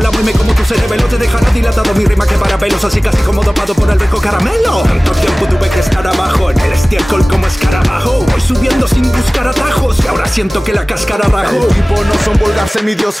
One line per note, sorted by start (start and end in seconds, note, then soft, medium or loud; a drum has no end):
0.01 0.37 G1 loud
0.01 0.34 G3 loud
0.01 0.34 D4 medium
0.01 0.34 F4 medium
0.01 0.34 G4 medium
0.01 2.51 G4 medium
0.01 0.34 A#4 loud
0.01 kick loud
0.01 closed hi-hat medium
0.01 tambourine soft
0.01 downlifter medium
0.16 tambourine soft
0.25 closed hi-hat medium
0.25 open hi-hat loud
0.25 tambourine medium
0.38 0.72 G1 loud
0.38 0.60 G3 medium
0.38 0.60 D4 medium
0.38 0.60 F4 medium
0.38 0.60 G4 medium
0.38 0.60 A#4 medium
0.38 1.72 A#5 medium
0.38 closed hi-hat medium
0.38 tambourine soft
0.50 kick loud
0.50 snare loud
0.50 clap loud
0.50 closed hi-hat medium
0.50 tambourine soft
0.58 2.51 D5 medium
0.64 snare medium
0.64 tambourine soft
0.74 0.97 G1 loud
0.74 0.96 G3 loud
0.74 0.96 D4 medium
0.74 0.96 F4 medium
0.74 0.96 G4 medium
0.74 0.96 C5 loud
0.74 open hi-hat loud
0.74 open hi-hat medium
0.74 tambourine medium
0.89 closed hi-hat medium
0.89 tambourine soft
0.98 1.10 G1 loud
0.98 1.09 G3 loud
0.98 1.09 D4 medium
0.98 1.09 F4 medium
0.98 1.09 G4 medium
0.98 1.09 D5 loud
0.98 kick loud
0.98 closed hi-hat medium
0.98 tambourine soft
1.13 1.35 G1 loud
1.13 1.34 G3 loud
1.13 1.34 D4 medium
1.13 1.34 F4 medium
1.13 1.34 G4 medium
1.13 1.34 A#4 loud
1.13 snare soft
1.13 tambourine soft
1.23 closed hi-hat medium
1.23 open hi-hat loud
1.23 tambourine medium
1.37 1.59 G1 loud
1.37 1.48 G3 medium
1.37 1.48 D4 medium
1.37 1.48 F4 medium
1.37 1.48 G4 medium
1.37 1.48 A#4 medium
1.37 closed hi-hat soft
1.37 closed hi-hat medium
1.37 tambourine soft
1.47 kick loud
1.47 snare loud
1.47 clap loud
1.47 closed hi-hat medium
1.47 tambourine soft
1.62 2.32 A1 loud
1.62 2.31 A3 medium
1.62 2.31 E4 medium
1.62 2.31 G4 medium
1.62 2.31 A4 medium
1.62 2.31 C5 loud
1.62 1.68 D5 medium
1.62 tambourine soft
1.72 7.82 A4 medium
1.72 1.81 D5 medium
1.72 closed hi-hat medium
1.72 open hi-hat loud
1.72 tambourine medium
1.78 3.67 E5 medium
1.86 1.96 D5 medium
1.86 snare soft
1.86 closed hi-hat medium
1.86 tambourine soft
1.96 kick loud
1.96 closed hi-hat medium
1.96 tambourine soft
2.11 snare soft
2.11 tambourine soft
2.21 2.59 C5 medium
2.21 closed hi-hat medium
2.21 open hi-hat loud
2.21 tambourine medium
2.35 2.67 A1 loud
2.35 2.46 A3 medium
2.35 2.46 E4 medium
2.35 2.46 G4 medium
2.35 2.46 A4 medium
2.35 2.46 C5 loud
2.35 closed hi-hat medium
2.35 closed hi-hat soft
2.35 tambourine soft
2.45 kick loud
2.45 snare loud
2.45 clap loud
2.45 closed hi-hat medium
2.45 tambourine soft
2.59 5.34 A5 medium
2.59 4.86 C6 medium
2.59 closed hi-hat soft
2.59 tambourine soft
2.69 2.89 A1 loud
2.69 2.91 A3 medium
2.69 2.91 E4 medium
2.69 2.91 G4 medium
2.69 2.91 A4 medium
2.69 2.91 C5 medium
2.69 closed hi-hat medium
2.69 open hi-hat loud
2.69 tambourine medium
2.84 closed hi-hat medium
2.84 tambourine soft
2.94 kick loud
2.94 closed hi-hat medium
2.94 tambourine soft
3.08 3.18 C5 medium
3.08 closed hi-hat soft
3.08 tambourine soft
3.18 3.31 A1 loud
3.18 3.33 A3 medium
3.18 3.33 E4 medium
3.18 3.33 G4 medium
3.18 3.33 A4 medium
3.18 3.33 C5 loud
3.18 closed hi-hat medium
3.18 open hi-hat loud
3.18 tambourine medium
3.32 3.67 A4 medium
3.32 closed hi-hat medium
3.32 tambourine soft
3.43 kick loud
3.43 snare loud
3.43 clap loud
3.43 closed hi-hat medium
3.43 tambourine soft
3.58 tambourine soft
3.67 8.51 D4 medium
3.67 closed hi-hat medium
3.67 open hi-hat loud
3.67 tambourine medium
3.81 4.27 D2 loud
3.81 4.27 D3 medium
3.81 4.27 E4 medium
3.81 4.27 F4 medium
3.81 4.27 C5 medium
3.81 4.27 D5 medium
3.81 snare soft
3.81 closed hi-hat medium
3.81 tambourine soft
3.91 kick loud
3.91 closed hi-hat medium
3.91 tambourine soft
4.06 tambourine soft
4.16 closed hi-hat medium
4.16 open hi-hat loud
4.16 tambourine medium
4.30 4.62 D2 loud
4.30 4.50 D3 medium
4.30 4.50 E4 medium
4.30 4.50 F4 medium
4.30 4.50 C5 medium
4.30 4.50 D5 medium
4.30 closed hi-hat medium
4.30 tambourine soft
4.40 kick loud
4.40 snare loud
4.40 clap loud
4.40 closed hi-hat medium
4.40 tambourine soft
4.55 snare medium
4.55 tambourine soft
4.64 4.87 D2 loud
4.64 4.86 D3 loud
4.64 4.86 E4 medium
4.64 4.86 F4 medium
4.64 4.86 C5 medium
4.64 4.86 E5 loud
4.64 open hi-hat medium
4.64 open hi-hat loud
4.64 tambourine medium
4.76 8.36 D5 medium
4.76 closed hi-hat medium
4.76 tambourine soft
4.89 5.00 D2 loud
4.89 5.00 D3 loud
4.89 5.00 E4 medium
4.89 5.00 F4 medium
4.89 5.00 C5 medium
4.89 5.00 F5 loud
4.89 kick loud
4.89 closed hi-hat medium
4.89 tambourine soft
5.03 5.25 D2 loud
5.03 5.24 D3 loud
5.03 5.24 E4 medium
5.03 5.24 F4 medium
5.03 5.24 C5 medium
5.03 5.24 D5 loud
5.03 snare medium
5.03 tambourine soft
5.13 closed hi-hat medium
5.13 open hi-hat loud
5.13 tambourine medium
5.28 5.49 D2 loud
5.28 5.39 D3 medium
5.28 5.39 E4 medium
5.28 5.39 F4 medium
5.28 5.39 C5 medium
5.28 5.39 D5 medium
5.28 closed hi-hat soft
5.28 closed hi-hat medium
5.28 tambourine soft
5.38 kick loud
5.38 snare loud
5.38 clap loud
5.38 closed hi-hat medium
5.38 tambourine soft
5.52 6.22 D2 loud
5.52 6.22 D3 medium
5.52 6.22 E4 medium
5.52 6.22 F4 medium
5.52 6.22 C5 medium
5.52 5.58 D5 medium
5.52 6.22 D5 loud
5.52 tambourine soft
5.62 5.71 D5 medium
5.62 closed hi-hat medium
5.62 open hi-hat loud
5.62 tambourine medium
5.76 5.86 D5 medium
5.76 snare soft
5.76 closed hi-hat medium
5.76 tambourine soft
5.86 kick loud
5.86 closed hi-hat medium
5.86 closed hi-hat soft
5.86 tambourine soft
6.01 snare soft
6.01 tambourine soft
6.11 6.58 F5 medium
6.11 closed hi-hat medium
6.11 open hi-hat loud
6.11 tambourine medium
6.25 6.58 D2 loud
6.25 6.36 D3 medium
6.25 6.36 E4 medium
6.25 6.36 F4 medium
6.25 6.36 C5 medium
6.25 6.36 D5 loud
6.25 closed hi-hat soft
6.25 closed hi-hat medium
6.25 tambourine soft
6.35 kick loud
6.35 snare loud
6.35 clap loud
6.35 closed hi-hat medium
6.35 tambourine soft
6.50 closed hi-hat soft
6.50 tambourine soft
6.60 6.79 D2 loud
6.60 6.81 D3 medium
6.60 6.81 E4 medium
6.60 6.81 F4 medium
6.60 6.81 C5 medium
6.60 6.81 D5 loud
6.60 7.06 A5 medium
6.60 closed hi-hat medium
6.60 open hi-hat loud
6.60 tambourine medium
6.74 closed hi-hat medium
6.74 tambourine soft
6.84 kick loud
6.84 closed hi-hat medium
6.84 closed hi-hat soft
6.84 tambourine soft
6.98 closed hi-hat soft
6.98 tambourine soft
7.08 7.21 D2 loud
7.08 7.24 D3 medium
7.08 7.24 E4 medium
7.08 7.24 F4 medium
7.08 7.24 C5 medium
7.08 7.24 D5 loud
7.08 7.47 A5 medium
7.08 closed hi-hat medium
7.08 open hi-hat loud
7.08 tambourine medium
7.23 closed hi-hat medium
7.23 tambourine soft
7.33 kick loud
7.33 snare loud
7.33 clap loud
7.33 closed hi-hat medium
7.33 tambourine soft
7.47 snare medium
7.47 tambourine soft
7.57 open hi-hat medium
7.57 open hi-hat loud
7.57 tambourine medium
7.72 8.17 G1 loud
7.72 8.17 G3 medium
7.72 8.17 D4 medium
7.72 8.17 F4 medium
7.72 8.17 G4 medium
7.72 8.17 A#4 medium
7.72 snare loud
7.72 closed hi-hat medium
7.72 tambourine soft
7.81 10.31 G4 medium
7.81 kick loud
7.81 closed hi-hat soft
7.81 closed hi-hat medium
7.81 tambourine soft
7.96 tambourine soft
8.06 closed hi-hat medium
8.06 open hi-hat loud
8.06 tambourine medium
8.20 8.53 G1 loud
8.20 8.41 G3 medium
8.20 8.41 D4 medium
8.20 8.41 F4 medium
8.20 8.41 G4 medium
8.20 8.41 A#4 medium
8.20 closed hi-hat medium
8.20 tambourine soft
8.30 9.52 A#5 medium
8.30 kick loud
8.30 snare loud
8.30 clap loud
8.30 closed hi-hat medium
8.30 tambourine soft
8.37 10.31 D5 medium
8.45 snare medium
8.45 tambourine soft
8.55 8.77 G1 loud
8.55 8.77 G3 loud
8.55 8.77 D4 medium
8.55 8.77 F4 medium
8.55 8.77 G4 medium
8.55 8.77 C5 loud
8.55 open hi-hat medium
8.55 open hi-hat loud
8.55 tambourine medium
8.69 closed hi-hat medium
8.69 tambourine soft
8.79 8.91 G1 loud
8.79 8.90 G3 medium
8.79 8.90 D4 medium
8.79 8.90 F4 medium
8.79 8.90 G4 medium
8.79 8.90 D5 loud
8.79 kick loud
8.79 closed hi-hat medium
8.79 tambourine soft
8.94 9.15 G1 loud
8.94 9.14 G3 medium
8.94 9.14 D4 medium
8.94 9.14 F4 medium
8.94 9.14 G4 medium
8.94 9.14 A#4 loud
8.94 snare soft
8.94 tambourine soft
9.04 closed hi-hat medium
9.04 open hi-hat loud
9.04 tambourine medium
9.18 9.39 G1 loud
9.18 9.29 G3 medium
9.18 9.29 D4 medium
9.18 9.29 F4 medium
9.18 9.29 G4 medium
9.18 9.29 A#4 medium
9.18 closed hi-hat soft
9.18 closed hi-hat medium
9.18 tambourine soft
9.28 kick loud
9.28 snare loud
9.28 clap loud
9.28 closed hi-hat medium
9.28 tambourine soft
9.42 10.13 A1 loud
9.42 10.12 A3 medium
9.42 10.12 E4 medium
9.42 10.12 G4 medium
9.42 10.12 A4 medium
9.42 10.12 C5 loud
9.42 9.49 D5 medium
9.42 tambourine soft
9.52 12.69 A4 medium
9.52 9.61 D5 medium
9.52 closed hi-hat medium
9.52 open hi-hat loud
9.52 tambourine medium
9.61 11.47 E5 medium
9.67 9.76 D5 medium
9.67 snare soft
9.67 closed hi-hat medium
9.67 tambourine soft
9.77 kick loud
9.77 closed hi-hat medium
9.77 tambourine soft
9.91 snare soft
9.91 tambourine soft
9.97 12.03 A5 medium
10.01 10.40 C5 loud
10.01 closed hi-hat medium
10.01 open hi-hat loud
10.01 tambourine medium
10.15 10.48 A1 loud
10.15 10.27 A3 medium
10.15 10.27 E4 medium
10.15 10.27 G4 medium
10.15 10.27 A4 medium
10.15 10.27 C5 loud
10.15 closed hi-hat soft
10.15 closed hi-hat medium
10.15 tambourine soft
10.25 kick loud
10.25 snare loud
10.25 clap loud
10.25 closed hi-hat medium
10.25 tambourine soft
10.40 12.69 C6 medium
10.40 closed hi-hat soft
10.40 tambourine soft
10.50 10.69 A1 loud
10.50 10.71 A3 medium
10.50 10.71 E4 medium
10.50 10.71 G4 medium
10.50 10.71 A4 medium
10.50 10.71 C5 loud
10.50 closed hi-hat medium
10.50 open hi-hat loud
10.50 tambourine medium
10.64 closed hi-hat medium
10.64 tambourine soft
10.74 kick loud
10.74 closed hi-hat medium
10.74 tambourine soft
10.89 10.98 C5 medium
10.89 closed hi-hat soft
10.89 tambourine soft
10.99 11.11 A1 loud
10.99 11.14 A3 medium
10.99 11.14 E4 medium
10.99 11.14 G4 medium
10.99 11.14 A4 medium
10.99 11.14 C5 loud
10.99 closed hi-hat medium
10.99 open hi-hat loud
10.99 tambourine medium
11.13 11.47 A4 medium
11.13 closed hi-hat medium
11.13 tambourine soft
11.23 kick loud
11.23 snare loud
11.23 clap loud
11.23 closed hi-hat medium
11.23 tambourine soft
11.38 tambourine soft
11.47 12.69 D4 medium
11.47 closed hi-hat medium
11.47 open hi-hat loud
11.47 tambourine medium
11.62 12.08 D2 loud
11.62 12.07 D3 medium
11.62 12.07 E4 medium
11.62 12.07 F4 medium
11.62 12.07 C5 medium
11.62 12.07 D5 medium
11.62 snare soft
11.62 closed hi-hat medium
11.62 tambourine soft
11.72 kick loud
11.72 closed hi-hat medium
11.72 tambourine soft
11.86 tambourine soft
11.96 closed hi-hat medium
11.96 open hi-hat loud
11.96 tambourine medium
12.04 12.69 A5 medium
12.11 12.43 D2 loud
12.11 12.31 D3 medium
12.11 12.31 E4 medium
12.11 12.31 F4 medium
12.11 12.31 C5 medium
12.11 12.31 D5 medium
12.11 closed hi-hat medium
12.11 tambourine soft
12.21 kick loud
12.21 snare loud
12.21 clap loud
12.21 closed hi-hat medium
12.21 tambourine soft
12.35 snare medium
12.35 tambourine soft
12.45 12.67 D2 loud
12.45 12.67 D3 loud
12.45 12.67 E4 loud
12.45 12.67 F4 medium
12.45 12.67 C5 medium
12.45 12.67 E5 loud
12.45 open hi-hat medium
12.45 open hi-hat loud
12.45 tambourine medium
12.59 snare soft
12.59 closed hi-hat medium
12.59 tambourine soft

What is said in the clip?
la me como tu cerebelo. Te dejará dilatado mi rima que para pelos. Así casi como dopado por el rico caramelo. Tanto tiempo tuve que estar abajo. En el estiércol como escarabajo. Voy subiendo sin buscar atajos. Y ahora siento que la cáscara rajo. El tipo no son vulgar semidios.